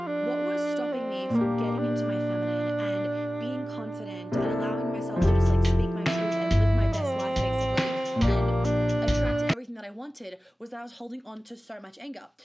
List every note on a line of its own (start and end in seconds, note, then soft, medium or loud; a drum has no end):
0.00 1.29 F3 medium
0.00 1.32 G4 soft
0.00 1.34 A4 medium
0.00 1.31 E5 medium
0.07 0.94 D4 loud
0.92 1.37 C4 medium
1.30 4.28 A#2 medium
1.30 4.30 A#3 medium
1.35 1.80 A#3 medium
1.35 4.32 D4 medium
1.41 4.34 G4 medium
1.78 4.35 D4 medium
4.32 5.19 C3 medium
4.32 5.20 A#3 medium
4.32 5.21 D4 medium
4.36 5.19 E4 medium
4.36 4.44 G4 medium
4.44 5.25 A4 medium
5.16 8.14 F3 medium
5.16 8.16 E4 medium
5.22 5.78 F1 loud
5.22 8.18 G4 medium
5.22 shaker medium
5.27 8.20 A4 medium
5.46 shaker soft
5.65 closed hi-hat medium
5.65 shaker soft
6.06 6.94 E4 loud
6.06 finger snap medium
6.06 snare loud
6.06 shaker medium
6.31 shaker soft
6.51 6.86 G1 medium
6.51 closed hi-hat medium
6.51 shaker soft
6.93 8.23 C4 loud
6.93 shaker medium
7.19 shaker soft
7.36 7.71 A1 medium
7.36 closed hi-hat medium
7.36 shaker soft
7.60 shaker soft
7.77 finger snap medium
7.77 snare loud
7.77 shaker medium
8.05 shaker soft
8.15 9.54 A#2 medium
8.20 8.92 A#1 loud
8.20 9.54 A#3 medium
8.20 8.66 A#3 medium
8.20 closed hi-hat medium
8.20 shaker soft
8.24 9.54 D4 medium
8.24 9.54 G4 medium
8.65 9.52 D4 loud
8.65 shaker medium
8.89 shaker medium
9.07 9.28 A1 medium
9.07 closed hi-hat medium
9.07 shaker medium
9.49 9.54 E4 loud
9.49 finger snap medium
9.49 snare loud